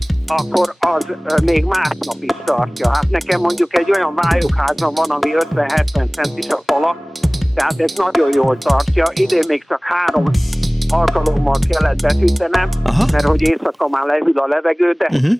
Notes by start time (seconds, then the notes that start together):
0.02 tambourine
0.10 D#1, kick
0.28 closed hi-hat
0.38 C#2, mid tom, tambourine
0.57 tambourine
0.65 closed hi-hat
0.83 D#1, snare
1.01 closed hi-hat
1.30 closed hi-hat, tambourine
1.38 F1, kick, closed hi-hat, mid tom
1.43 mid tom
1.48 F#1, tambourine
1.56 D#1, kick
1.75 closed hi-hat
1.85 mid tom, tambourine
2.03 tambourine
2.11 closed hi-hat
2.29 snare
2.48 F1, closed hi-hat
2.58 mid tom
2.76 closed hi-hat, tambourine
2.84 kick, closed hi-hat
2.95 tambourine
3.03 D#1, kick
3.21 closed hi-hat
3.31 C#2, mid tom, tambourine
3.50 tambourine
3.58 closed hi-hat
3.76 D#1, snare
3.94 closed hi-hat
4.23 closed hi-hat, mid tom, tambourine
4.31 A#1, kick, closed hi-hat, mid tom
4.41 mid tom, tambourine
4.49 D#1, kick
4.68 closed hi-hat
4.78 mid tom, tambourine
4.97 tambourine
5.05 closed hi-hat
5.23 snare
5.41 F1, closed hi-hat
5.51 mid tom
5.70 closed hi-hat, tambourine
5.77 kick, closed hi-hat
5.88 tambourine
5.95 D#1, kick
6.14 closed hi-hat
6.24 C#2, mid tom, tambourine
6.42 tambourine
6.51 closed hi-hat
6.68 D#1, snare
7.16 closed hi-hat, tambourine
7.23 F1, kick, closed hi-hat, mid tom
7.34 F#1, mid tom, tambourine
7.41 D#1, kick
7.60 closed hi-hat
7.70 mid tom, tambourine
7.89 tambourine
7.96 closed hi-hat
8.15 snare
8.33 F1, closed hi-hat
8.43 mid tom
8.62 closed hi-hat, tambourine
8.69 kick, closed hi-hat
8.80 tambourine
8.88 D#1, kick
9.06 closed hi-hat
9.17 C#2, mid tom, tambourine
9.30 tambourine
9.43 closed hi-hat
10.08 snare
10.16 mid tom
10.26 mid tom
10.34 D#1, kick, crash
10.53 closed hi-hat
10.63 mid tom, tambourine
10.81 tambourine
10.89 closed hi-hat
11.08 snare
11.26 F1, closed hi-hat
11.36 mid tom
11.55 closed hi-hat, tambourine
11.62 kick, closed hi-hat
11.73 tambourine
11.81 D#1, kick
11.99 closed hi-hat
12.09 C#2, mid tom, tambourine
12.28 tambourine
12.36 closed hi-hat
12.54 D#1, snare
12.73 closed hi-hat
13.01 closed hi-hat, mid tom, tambourine
13.09 A#1, kick, closed hi-hat, mid tom
13.19 mid tom, tambourine
13.27 D#1, kick
13.46 closed hi-hat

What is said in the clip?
akkor az még másnap is tartja. Hát nekem mondjuk egy olyan vályokházam van, ami 50-70 centis a fala, tehát ez nagyon jól tartja. Idén még csak három alkalommal kellett befűtenem, Aha. mert hogy éjszaka már lehűl a levegő, de uh-huh.